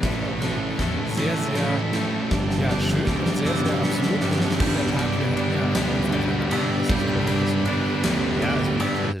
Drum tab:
CC |------------------------|------------------------|x-----------------------|------------------------|
RD |x---x---x---x---x---x---|------------------------|----x---x---x---x---x---|x---x---x---x---x---x---|
SD |o---o---o---o---o---o---|o-o-o-o-o-o-o-o-o-o-oooo|------------o-----------|------------o-----------|
BD |o-------o---------------|o-------o---------------|o-----------------------|o-----------------------|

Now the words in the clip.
noch irgendwie sehr, sehr ja, schön und sehr, sehr absurd. Und in der Tat, wir hatten ja am Anfang keine Ahnung, dass das überhaupt passieren könnte. Ja, also wir äh,